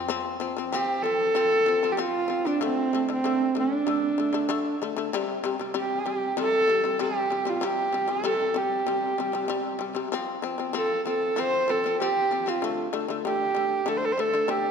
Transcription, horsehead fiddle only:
0.73 G4
1.03 A4
1.92 G4
2.00 F4
2.47 D4
2.64 C4
3.12 C4
3.59 D4
5.79 G4
6.40 A4
7.02 G4
7.50 F4
7.65 G4
8.11 A4
8.57 G4
10.76 A4
11.07 A4
11.39 C5
11.70 A4
12.00 G4
12.49 F4
13.26 G4
13.88 A4
13.97 C5
14.05 A4
14.12 C5
14.20 A4
14.50 G4

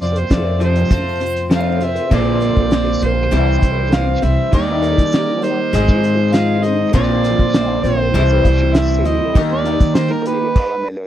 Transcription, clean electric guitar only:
0.00 F2 C3
0.30 F2 C3
0.59 F2 C3 F3
0.90 F2 C3
1.20 F2 C3
1.50 F2 C3 F3
1.81 F2 C3
2.10 A#2 D3 A#3 C4 F4
3.32 C3 E3 G3 C4 E4
4.52 D#3 G3 A#3 D#4 G4
5.73 G#2 D#3 G#3 C4 D#4 G#4
6.93 A#2 D3 A#3 C4 F4
8.14 C3 E3 G3 C4 E4
9.34 D#3 A#3 D#4 G4

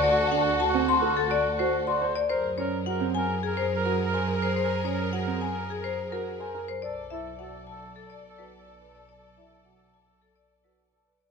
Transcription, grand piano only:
0.03 D5
0.31 D4
0.60 F#4
0.74 C4
1.02 A4
1.59 F#4
1.87 D5
2.01 C5
2.29 C5
2.58 C#4
2.86 F#4
3.00 C4
3.85 F#4
4.14 C5
4.28 A#4
4.56 C5
4.84 C#4
5.13 F#4
5.27 C4
6.12 F#4
6.40 C5
6.54 A#4
6.83 D5
7.11 E4
7.39 F#4
8.38 F#4
8.66 D5
8.81 B4
9.09 D5
9.37 E4
9.65 F#4
10.64 F#4
10.93 D5
11.07 B4

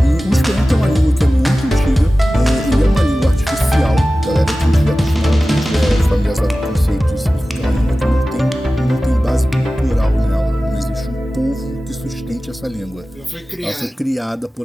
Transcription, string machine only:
Already playing: D3 G3 C4 E4
1.71 A3 G4
3.73 E3 E4
6.00 C3 A3 B3 E4
8.01 G3 D4 E4
10.03 C3 A3 E4 B4

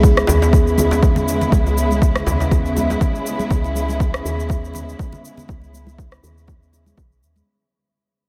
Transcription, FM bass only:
Already playing: C#2
0.28 D#2
1.03 E2
1.52 C#2
2.27 D#2
3.51 C#2
4.25 D#2
5.49 C#2
6.23 D#2
6.98 B1
7.23 D#2

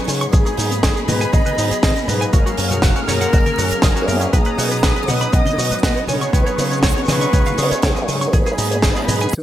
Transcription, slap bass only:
0.08 C#3
0.33 G#1
0.58 G#2
0.83 G#1
1.08 G#2
1.33 G#1
1.58 G#2
1.71 muted slap bass stroke
1.83 G#1
2.08 G#2
2.33 F#1
2.58 F#2
2.83 F#1
3.08 F#2
3.33 F#1
3.58 F#2
3.71 muted slap bass stroke
3.83 F#1
4.08 F#2
4.33 B1
4.58 B2
4.83 B1
5.08 B2
5.33 B1
5.58 B2
5.71 muted slap bass stroke
5.83 B1
6.08 C#3
6.33 C#2
6.58 C#3
6.83 C#2
7.08 C#3
7.33 C#2
7.58 C#3
7.71 muted slap bass stroke
7.83 C#2
8.08 C#3
8.33 G#1
8.58 G#2
8.83 G#1
9.08 G#2

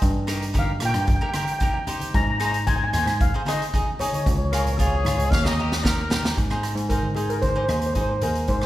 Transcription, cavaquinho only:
0.27 D#4 G4 A#4
0.54 D#4 G4 A#4
0.81 D#4 G4 A#4
1.21 D#4 G4 A#4
1.35 D#4 G4 A#4
1.61 D#4 G4 A#4
1.87 D#4 G4 C5
2.40 D#4 G#4 C5
2.68 D#4 G#4 C5
2.93 D#4 G#4 C5
3.34 D#4 G#4 C5
3.46 D#4 G#4 C5
3.74 D#4 G#4 D#5
4.00 D#4 G#4 D#5
4.53 F4 G#4 C#5
4.80 F4 G#4 C#5
5.06 F4 G#4 C#5
5.46 D#4 G4 A#4
5.59 D#4 G4 A#4
5.83 D#4 G4 A#4
6.10 D#4 G4 A#4
6.50 D#4 G#4 C5
6.90 D#4 G#4 C5
7.16 D#4 G#4 C5
7.56 D#4 G#4 C5
7.69 D#4 G#4 C5
7.95 D#4 G#4 C5
8.23 D#4 G#4 C5
8.62 D#4

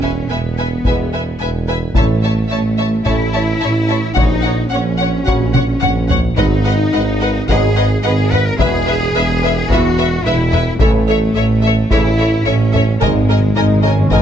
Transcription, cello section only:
Already playing: C#4
0.30 B3
1.96 A3
3.07 E4
4.16 D#4
4.71 C#4
6.37 D#4
7.49 G#4
8.05 G#4
8.32 B4
8.47 A#4
8.61 G#4
9.71 F#4
10.25 E4
10.80 A3
11.91 E4
12.46 C#4
13.01 G#3

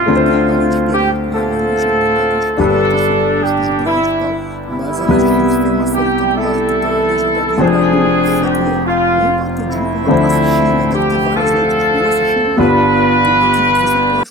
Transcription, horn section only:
Already playing: A3 C4 F4
0.93 G4
1.35 C4 F4 A4
2.61 D4 A4
3.43 G4
3.85 E4
4.68 G3 B3 E4
5.94 G4
6.35 E4 A4
7.61 C4 D4 G#4
8.43 G4
8.86 F4
9.68 A3 C4 E4
10.94 G4
11.35 C4 F4 A4
12.59 D4 F4 B4
13.43 G4
13.83 B3 D4 G4

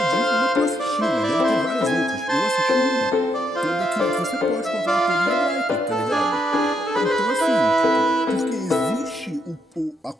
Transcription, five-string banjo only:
0.12 D4 F4 A4 C5
0.55 D4 F4 A4 C5
1.39 C4 E4 A4 C5
1.81 C4 E4 A4 C5
2.68 C4 F4 A4 C5
3.12 C4 F4 A4 C5
3.99 D4 F4 A4 C5
4.41 D4 F4 A4 C5
5.26 D4 F4 B4 D5
5.69 D4 F4 B4 D5
6.53 D4 E4 G#4 B4
6.96 D4 E4 G#4 B4
7.83 C4 E4 A4 B4
8.27 C4 E4 A4 B4
8.70 C4 E4 A4 B4

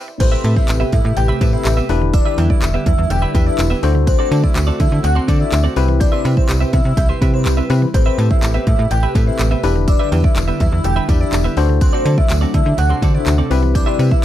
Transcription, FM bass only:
Already playing: C3
0.20 A1
0.44 A2
0.69 A1
0.93 A2
1.05 A2
1.17 A1
1.41 A2
1.65 A1
1.89 E1
2.38 E2
2.62 E1
2.86 E2
2.98 E2
3.10 E1
3.35 E2
3.59 E1
3.83 D2
4.31 D3
4.56 D2
4.80 D3
4.92 D3
5.04 D2
5.28 D3
5.52 D2
5.77 C2
6.25 C3
6.49 C2
6.73 C3
6.85 C3
6.97 C2
7.22 C3
7.46 C2
7.70 C3
7.94 A1
8.18 A2
8.43 A1
8.67 A2
8.79 A2
8.91 A1
9.15 A2
9.40 A1
9.64 E1
10.12 E2
10.36 E1
10.61 E2
10.72 E2
10.84 E1
11.09 E2
11.33 E1
11.57 D2
12.05 D3
12.30 D2
12.54 D3
12.66 D3
12.78 D2
13.02 D3
13.27 D2
13.51 C2
13.99 C3

